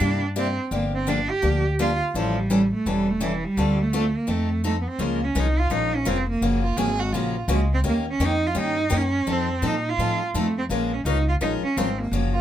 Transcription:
Already playing: cello D4
0.00 upright bass G2, steel-string acoustic guitar C3 G3 A#3 E4 G4
0.36 steel-string acoustic guitar C3 G3 A#3 E4 G4, cello C4
0.71 upright bass G1, steel-string acoustic guitar D3 F3 A#3 D4 G4, cello A#3
0.95 cello C4
1.07 steel-string acoustic guitar D3 F3 A#3 D4 G4, cello D4
1.30 cello G4
1.42 upright bass D2, steel-string acoustic guitar D3 F3 A#3 D4 G4
1.79 steel-string acoustic guitar D3 F3 A#3 D4 G4, cello F4
2.14 upright bass A1, steel-string acoustic guitar E3 G3 C#4 E4 A4, cello F3
2.39 cello G3
2.50 steel-string acoustic guitar E3 G3 C#4 E4 A4
2.74 cello A3
2.86 upright bass E1, steel-string acoustic guitar E3 G3 C#4 E4 A4, cello G3
3.10 cello A3
3.20 steel-string acoustic guitar E3 G3 C#4 E4 A4, cello E3
3.44 cello G3
3.57 upright bass D2, steel-string acoustic guitar D3 A3 C4 F4 A4
3.83 cello A3
3.93 steel-string acoustic guitar D3 A3 C4 F4 A4
4.17 cello A#3
4.27 upright bass F2, steel-string acoustic guitar F3 C4 D#4 A4, cello A3
4.64 steel-string acoustic guitar F3 C4 D#4 A4, cello A3
4.82 cello B3
4.88 cello C4
4.99 upright bass C#2, steel-string acoustic guitar F3 G#3 C#4 F4 A#4, cello A#3
5.25 cello C#4
5.35 upright bass C2, steel-string acoustic guitar F3 G#3 C#4 F4 A#4
5.40 cello D#4
5.59 cello F4
5.70 upright bass A#1, steel-string acoustic guitar F3 G#3 C#4 F4 A#4, cello D#4
5.95 cello C#4
6.05 upright bass F1, steel-string acoustic guitar F3 G#3 C#4 F4 A#4, cello C4
6.30 cello A#3
6.41 upright bass F#1, steel-string acoustic guitar C#3 F3 A#3 C#4 F#4
6.62 violin F4
6.77 upright bass G#1, steel-string acoustic guitar C#3 F3 A#3 C#4 F#4, violin G#4
7.00 violin F#4
7.13 upright bass A#1, steel-string acoustic guitar C#3 F3 A#3 C#4 F#4, violin F4
7.48 upright bass C#2, steel-string acoustic guitar C#3 F3 A#3 C#4 F#4
7.53 cello G#3
7.74 cello C4
7.84 upright bass D#2, steel-string acoustic guitar D#3 A#3 C#4 G4 A#4
7.89 cello A#3
8.10 cello C#4
8.19 upright bass F2, steel-string acoustic guitar D#3 A#3 C#4 G4 A#4
8.25 cello D#4
8.47 cello F4
8.55 upright bass G2, steel-string acoustic guitar D#3 A#3 C#4 G4 A#4
8.60 cello D#4
8.90 upright bass F#2, steel-string acoustic guitar D#3 A#3 C#4 G4 A#4
8.97 cello C#4
9.27 upright bass F2, steel-string acoustic guitar F3 C4 D#4 A4
9.32 cello C4
9.62 upright bass A#2, steel-string acoustic guitar F3 C4 D#4 A4
9.67 cello D#4
9.89 cello F4
9.98 upright bass A2, steel-string acoustic guitar F3 C4 D#4 A4
10.34 upright bass F2, steel-string acoustic guitar F3 C4 D#4 A4, cello A3
10.59 cello C4
10.69 upright bass A#1, steel-string acoustic guitar F3 G#3 C#4 F4 A#4, cello A#3
10.94 cello C#4
11.05 upright bass C#2, steel-string acoustic guitar F3 G#3 C#4 F4 A#4, cello D#4
11.29 cello F4
11.41 upright bass A#1, steel-string acoustic guitar F3 G#3 C#4 F4 A#4, cello D#4
11.63 cello C#4, muted upright bass stroke
11.77 upright bass G#1, steel-string acoustic guitar F3 G#3 C#4 F4 A#4, cello C4
12.00 cello A#3
12.11 upright bass F#1, steel-string acoustic guitar C#3 F3 A#3 C#4 F#4
12.33 violin F4

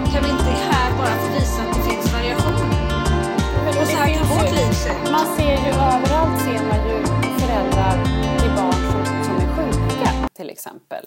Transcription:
Already playing: string section D3 F4, guzheng C4 F4 A4 C5, synth texture D4 D5
0.05 upright bass D2, string section G3 A#3, guzheng D4, kick, shaker
0.23 guzheng F4
0.39 upright bass D2, guzheng G4, darbuka ka, darbuka tek, shaker
0.58 shaker
0.72 guzheng A#4, kick, snare, shaker
0.90 darbuka dum
1.05 guzheng D5, shaker
1.24 shaker
1.38 kick, shaker
1.72 upright bass A1, darbuka tek, shaker
1.90 guzheng D4, darbuka ka, darbuka tek, claves, shaker
2.05 kick, snare, shaker
2.38 upright bass A1, guzheng F4, darbuka tek, darbuka dum, shaker
2.57 shaker
2.72 upright bass D2, guzheng D4, kick, shaker
2.90 guzheng F4
3.05 upright bass D2, guzheng G4, darbuka ka, darbuka tek, shaker
3.24 shaker
3.38 guzheng A#4, kick, snare, shaker
3.55 darbuka dum
3.72 guzheng D5, shaker
3.89 claves, shaker
4.05 kick, claves, shaker
4.23 upright bass A1, snare, darbuka dum
4.39 upright bass F2, shaker
4.56 upright bass A1, guzheng D4, shaker
4.71 kick, snare, shaker
4.90 darbuka tek
5.05 guzheng F4, darbuka ka, shaker
5.22 darbuka tek, shaker
5.38 upright bass D2, string section D3 A3 C4, guzheng C4, kick, shaker
5.57 guzheng D4
5.71 upright bass D2, guzheng F4, darbuka ka, darbuka tek, shaker
5.91 shaker
6.05 guzheng A4, kick, snare, shaker
6.23 darbuka dum
6.39 guzheng C5, shaker
6.57 shaker
6.71 kick, shaker
7.04 upright bass A1, darbuka tek, shaker
7.22 guzheng C4, darbuka ka, darbuka tek, claves, shaker
7.38 kick, snare, shaker
7.72 upright bass A1, guzheng D4, darbuka tek, darbuka dum, shaker
7.91 shaker
8.05 upright bass D2, guzheng C4, kick, shaker
8.23 guzheng D4
8.38 upright bass D2, guzheng F4, darbuka ka, darbuka tek, shaker
8.57 shaker
8.71 guzheng A4, kick, snare, shaker
8.89 darbuka dum
9.05 guzheng C5, shaker
9.24 shaker
9.38 kick, shaker
9.71 upright bass A1, shaker
9.89 guzheng C4, shaker
10.05 kick, snare, shaker
10.23 darbuka tek

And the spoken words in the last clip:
Kan vi inte här bara få visa att det finns variationer? Men, och, och så här kan vårt ju, liv se ut. Man ser ju överallt ser man ju föräldrar till barn som, som är sjuka till exempel.